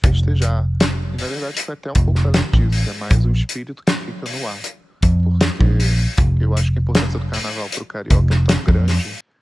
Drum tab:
HH |x-x-x-o-x-x-x-o-|x-x-x-o-x-x-x-o-|x-x-x-o-x-x-x-o-|
SD |----o------oo---|----o-------o---|----o------oo-o-|
BD |o---------o--o--|o---------o--o--|o---------o--o--|